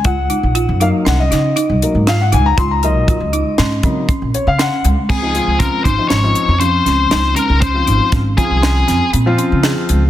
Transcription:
<<
  \new Staff \with { instrumentName = "Lead electric guitar" } { \time 5/4 \key des \major \tempo 4 = 119 r1 r4 | r1 r4 | aes'4 bes'8 c''8 des''4 c''4. bes'8 | c''4 r8 aes'4. r2 | }
  \new Staff \with { instrumentName = "Grand piano" } { \time 5/4 \key des \major ges''4. f''8 ges''16 ees''4. r16 f''16 ges''16 aes''16 bes''16 | c'''16 bes''16 ees''2~ ees''8 r8 des''16 f''16 ges''8 r8 | r16 <f c' ees'>16 <f c' f'>4 r16 <f c' ees'>16 r16 <f c' ees'>8 r16 <f c' f'>4. r8 | r16 <f c' f'>4 r16 <f c' f'>4~ <f c' f'>16 r8 <f c' f'>4. r16 | }
  \new Staff \with { instrumentName = "Grand piano" } { \time 5/4 \key des \major r4. <ges bes ees'>8 r4. <ges bes ees'>8 r4 | r8 <ges bes ees'>8 r4. <ges bes ees'>8 r2 | r1 r4 | r1 r4 | }
  \new Staff \with { instrumentName = "Marimba" } { \time 5/4 \key des \major f'8 ees'8 f'8 ees'8 des'8 ees'8 ees'4 f'8 ees'8 | f'8 ges'8 f'8 ees'8 des'8 c'8 des'4 des'4 | c'4 des'8 ees'8 des'4 des'8 des'8 ees'8 des'8 | des'8 ees'8 des'8 c'8 des'8 c'8 c'8 des'8 aes'4 | }
  \new Staff \with { instrumentName = "Upright bass" } { \clef bass \time 5/4 \key des \major des,8 r16 bes,,8 ges,8 r16 c,8 des8 r16 c,16 r16 aes,8. des,8 | des,8. bes,,8 des,8 r16 aes,8 des8 r16 bes,,16 r16 des8 r16 des,16 r16 | des,8. des,8 r16 aes,,16 r16 aes,,8 r16 f,8. des,8 des,8 r16 des,16~ | des,8 aes,,16 r16 aes,,8 r16 c,8. f,16 r16 bes,8 r16 des8 r16 des,8 | }
  \new DrumStaff \with { instrumentName = "Drums" } \drummode { \time 5/4 <hh bd>8 hh8 hh8 hh8 <hh sn>8 <hh sn>8 hh8 hh8 <hh sn>8 hh8 | <hh bd>8 hh8 <hh bd>8 hh8 <hh sn>8 <hh bd>8 <hh bd>8 hh8 <hh sn>8 hh8 | <cymc bd>8 hh8 <hh bd>8 <hh bd>8 <hh sn>8 hh8 hh8 <hh sn>8 <hh sn>8 hh8 | <hh bd>8 hh8 <hh bd sn>8 <hh bd>8 <hh sn>8 <hh sn>8 hh8 hh8 <hh sn>8 hh8 | }
>>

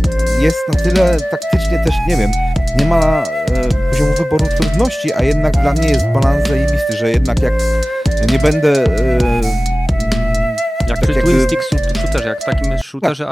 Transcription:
<<
  \new Staff \with { instrumentName = "Flute" } { \time 4/4 \key a \phrygian \tempo 4 = 131 c''4. d''8 e''8 d''8 e''4 | gis''8 fis''4 e''2~ e''8 | c''4. d''8 e''8 d''8 e''4 | f''8 e''4 d''2~ d''8 |
c''4. d''8 e''8 d''8 e''4 | gis''8 fis''4 e''2~ e''8 | c''4. d''8 e''8 d''8 e''4 | }
  \new Staff \with { instrumentName = "808-style bass" } { \clef bass \time 4/4 \key a \phrygian a,,4 r8 a,,4 r8. a,,8. | e,,4. e,,4~ e,,16 r8. e,,8 | f,,4 r8 f,,8. a,,16 r8. f,,8. | bes,,4 bes,8 bes,,4~ bes,,16 r8. bes,,8 |
a,,4 r8 a,,4 r8. a,,8. | e,,4. e,,4~ e,,16 r8. e,,8 | f,,4 r8 f,,8. a,,16 r8. f,,8. | }
  \new DrumStaff \with { instrumentName = "Drums" } \drummode { \time 4/4 \tuplet 3/2 { <hh bd>16 hh16 hh16 hho16 r16 r16 } hh8 <hh bd>32 hh32 hh32 hh32 <hh sn>32 hh32 hh32 hh32 hh8 hh16 bd16 hh8 | <hh bd>8 hho8 hh8 <hh bd>16 hh16 <hh sn>8 hh8 \tuplet 3/2 { hh16 r16 r16 <hh bd>16 hh16 hh16 } | <hh bd>8 hho8 hh8 <hh bd>32 hh32 hh32 hh32 <hh sn>32 hh32 hh32 hh32 hh8 hh16 bd16 hh8 | <hh bd>8 <hh hho>32 hh32 hh32 hh32 hh8 <hh bd>8 <hh sn>8 hh8 hh8 <hh bd>16 hh16 |
<hh bd>8 hho8 hh8 <hh bd>32 hh32 hh32 hh32 <hh sn>32 hh32 hh32 hh32 hh8 hh16 bd16 hh8 | <hh bd>8 hho8 hh8 <hh bd>16 hh16 <hh sn>8 hh8 \tuplet 3/2 { hh16 r16 r16 <hh bd>16 hh16 hh16 } | <hh bd>8 hho8 hh8 <hh bd>32 hh32 hh32 hh32 <hh sn>32 hh32 hh32 hh32 hh8 hh16 bd16 hh8 | }
>>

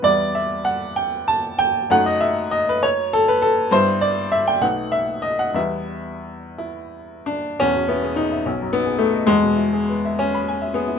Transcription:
\new Staff \with { instrumentName = "Upright piano" } { \time 6/8 \key e \minor \tempo 4. = 66 << { d''8 e''8 fis''8 g''8 a''8 g''8 | fis''16 dis''16 e''8 dis''16 b'16 cis''8 a'16 b'16 a'8 | c''8 d''8 e''16 g''16 fis''8 e''8 dis''16 fis''16 | e''4. e'4 d'8 |
\key e \major cis'8 b8 dis'8 cis'8 b8 a8 | gis4. cis'4 b8 | } \\ { <e, g b e'>2. | <fis, a dis'>2. | <g, g b e'>4. <b,, a b dis'>4. | <e, g b e'>2. |
<e,, e,>16 b,16 e'16 gis'16 b'16 e''16 b,,16 fis,16 dis'16 gis'16 b'16 dis''16 | <e,, e,>16 b,16 e'16 gis'16 b'16 e''16 gis''16 b''16 gis''16 e''16 gis'16 e'16 | } >> }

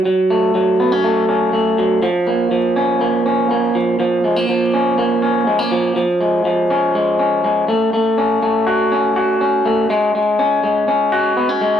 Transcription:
\new Staff \with { instrumentName = "Clean electric guitar" } { \time 4/4 \key ais \phrygian \tempo 4 = 122 fis8 a8 fis8 b16 cis'16 a8 cis'8 a8 fis8 | eis8 ais8 eis8 cis'8 ais8 cis'8 ais8 eis8 | eis8 gis16 ais16 eis8 cis'8 ais8 cis'8 gis16 ais16 eis8 | eis8 gis8 eis8 cis'8 gis8 cis'8 gis8 a8 |
a8 cis'8 a8 fis'8 cis'8 fis'8 cis'8 a8 | gis8 gis8 cis'8 gis8 cis'8 fis'8 b16 cis'16 gis8 | }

